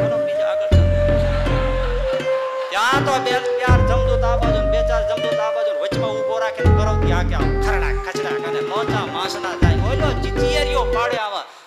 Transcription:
0.00 0.29 C5 medium
0.00 0.37 D5 loud
0.00 0.71 D5 medium
0.35 0.74 D#5 medium
0.35 darbuka ka soft
0.54 darbuka ka soft
0.71 2.01 F1 medium
0.71 1.71 D5 medium
0.71 1.41 D5 loud
0.71 frame drum medium
0.71 darbuka dum medium
1.09 darbuka tek medium
1.09 frame drum medium
1.41 1.50 D5 medium
1.45 2.19 C5 medium
1.45 1.86 C5 medium
1.45 darbuka tek medium
1.45 frame drum medium
1.83 2.00 B4 medium
1.83 darbuka ka soft
1.99 2.21 C5 loud
1.99 2.03 D5 medium
2.13 3.11 D5 medium
2.19 3.25 C5 medium
2.19 2.65 C5 loud
2.19 darbuka ka soft
2.92 4.18 G4 medium
2.92 3.30 G4 medium
2.92 darbuka tek medium
2.92 frame drum medium
3.31 3.73 B4 medium
3.31 darbuka ka soft
3.51 darbuka ka soft
3.67 4.98 G1 medium
3.67 4.73 C5 medium
3.67 frame drum medium
3.67 darbuka dum medium
3.71 4.40 C5 loud
4.06 darbuka tek medium
4.38 4.45 F5 medium
4.42 5.23 D#5 medium
4.42 5.18 D#5 medium
4.42 darbuka tek medium
4.42 frame drum medium
4.80 darbuka ka soft
5.17 5.30 D5 medium
5.17 5.84 D5 loud
5.17 darbuka ka soft
5.24 5.38 D#5 medium
5.32 6.30 D5 medium
5.84 5.95 D5 medium
5.92 6.65 C5 medium
5.92 6.61 C5 loud
5.92 darbuka tek medium
5.92 frame drum medium
6.28 darbuka ka soft
6.47 darbuka ka soft
6.59 7.69 B4 medium
6.59 6.69 B4 medium
6.64 7.95 F1 medium
6.64 7.47 G#4 medium
6.64 7.14 G#4 medium
6.64 darbuka dum medium
6.64 frame drum medium
7.02 darbuka tek medium
7.02 frame drum medium
7.40 8.11 G4 medium
7.40 8.21 G4 medium
7.40 darbuka tek medium
7.40 frame drum medium
7.58 darbuka ka soft
8.14 8.23 G#4 medium
8.14 8.90 G#4 medium
8.14 darbuka ka soft
8.23 8.30 G#4 soft
8.30 8.38 G#4 medium
8.39 8.46 G#4 soft
8.46 8.52 G#4 soft
8.53 8.60 G#4 soft
8.61 8.67 G#4 soft
8.67 8.75 G#4 soft
8.76 8.82 G#4 medium
8.83 8.96 G#4 medium
8.88 9.25 G4 medium
8.88 9.62 G4 medium
8.88 darbuka tek medium
8.88 frame drum medium
8.98 darbuka ka medium
9.07 darbuka tek medium
9.16 darbuka ka medium
9.25 9.65 F4 medium
9.25 darbuka tek medium
9.35 darbuka ka medium
9.44 darbuka tek medium
9.53 darbuka ka medium
9.62 10.91 G1 medium
9.62 9.70 G4 medium
9.62 10.37 G4 medium
9.62 frame drum medium
9.62 darbuka dum medium
9.71 9.78 G4 soft
9.78 9.85 G4 medium
9.85 9.92 G4 soft
9.93 9.99 G4 soft
9.99 10.08 G4 soft
9.99 darbuka tek medium
9.99 frame drum medium
10.08 10.16 G4 soft
10.17 10.23 G4 soft
10.24 11.17 G4 medium
10.36 11.04 B4 medium
10.36 10.92 B4 medium
10.36 darbuka tek medium
10.36 frame drum medium
10.73 darbuka ka soft
10.93 11.17 B4 medium
11.03 11.12 D5 medium
11.10 11.17 C5 medium
11.10 darbuka ka soft

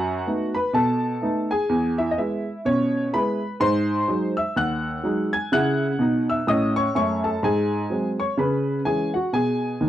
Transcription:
0.00 0.19 F#2 medium
0.00 0.52 F#4 medium
0.00 0.44 F#5 loud
0.27 0.53 A3 soft
0.27 0.53 B3 soft
0.27 0.54 D#4 soft
0.55 0.74 B4 medium
0.55 0.71 B5 medium
0.73 1.14 B2 medium
0.73 1.47 A4 medium
0.73 1.39 A5 medium
1.22 1.48 A3 medium
1.22 1.48 B3 soft
1.22 1.49 D#4 medium
1.51 1.96 G#4 medium
1.51 1.91 G#5 medium
1.69 2.10 E2 medium
1.98 2.12 E4 medium
1.98 2.10 E5 medium
2.11 2.17 D#5 medium
2.18 2.44 G#3 soft
2.18 2.44 B3 soft
2.18 2.63 E4 medium
2.18 2.59 E5 medium
2.65 3.06 B2 medium
2.65 3.11 C#4 medium
2.65 3.06 C#5 loud
3.13 3.39 G#3 medium
3.13 3.40 B3 medium
3.13 3.40 E4 medium
3.13 3.59 B4 medium
3.13 3.54 B5 medium
3.60 4.01 G#2 medium
3.60 4.33 C5 medium
3.60 4.25 C6 loud
4.08 4.34 F#3 medium
4.08 4.35 G#3 soft
4.08 4.35 D#4 medium
4.37 4.55 E5 medium
4.37 4.53 E6 medium
4.56 4.97 D#2 medium
4.56 5.29 F#5 medium
4.56 5.21 F#6 medium
5.03 5.30 F#3 soft
5.03 5.30 G#3 medium
5.03 5.31 D#4 soft
5.33 5.51 G#5 medium
5.33 5.49 G#6 medium
5.52 5.90 C#3 medium
5.52 5.91 E4 medium
5.52 6.25 F#5 medium
5.52 6.17 F#6 loud
5.99 6.37 B2 medium
5.99 6.38 D#4 medium
6.30 6.47 E5 medium
6.30 6.45 E6 medium
6.47 6.85 A2 medium
6.47 6.86 C#4 medium
6.47 6.74 D#5 medium
6.47 6.72 D#6 medium
6.76 6.94 C#5 medium
6.76 6.92 C#6 loud
6.95 7.33 F#2 medium
6.95 7.34 A3 medium
6.95 7.22 C#5 medium
6.95 7.19 C#6 loud
7.24 7.42 A4 medium
7.24 7.40 A5 medium
7.43 7.83 G#2 medium
7.43 8.15 G#4 medium
7.43 8.08 G#5 medium
7.90 8.16 F#3 soft
7.90 8.17 G#3 soft
7.90 8.17 C4 soft
8.20 8.37 C#5 medium
8.20 8.35 C#6 medium
8.37 8.78 C#3 medium
8.37 8.83 B4 medium
8.37 8.79 B5 medium
8.85 9.12 E3 soft
8.85 9.11 G#3 soft
8.85 9.12 C#4 soft
8.85 9.12 G#4 medium
8.85 9.09 G#5 medium
9.14 9.32 F#4 medium
9.14 9.30 F#5 medium
9.33 9.73 B2 medium
9.33 9.88 G#4 medium
9.33 9.88 G#5 medium
9.80 9.88 D#2 medium
9.80 9.88 D#3 medium

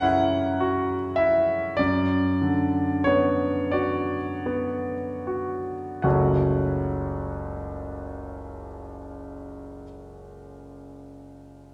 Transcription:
0.00 1.75 F#2 medium
0.00 1.81 C#3 soft
0.00 0.36 C#4 soft
0.00 0.94 E4 soft
0.00 1.80 A#4 medium
0.00 1.17 F#5 medium
0.60 1.54 F#4 soft
1.16 1.78 E4 soft
1.16 1.77 E5 medium
1.77 6.01 F#2 soft
1.77 3.05 D5 medium
2.42 3.46 D3 soft
3.04 4.16 B3 soft
3.04 3.72 C#5 medium
3.71 4.93 F#4 soft
3.71 6.04 D5 medium
4.46 5.75 B3 soft
5.27 6.03 F#4 soft
6.02 9.83 F#1 soft
6.02 9.83 C#2 soft
6.02 9.83 F#3 soft
6.02 9.83 A3 soft
6.02 9.83 C#4 soft
6.02 9.84 F#4 soft
6.02 9.81 F#5 soft

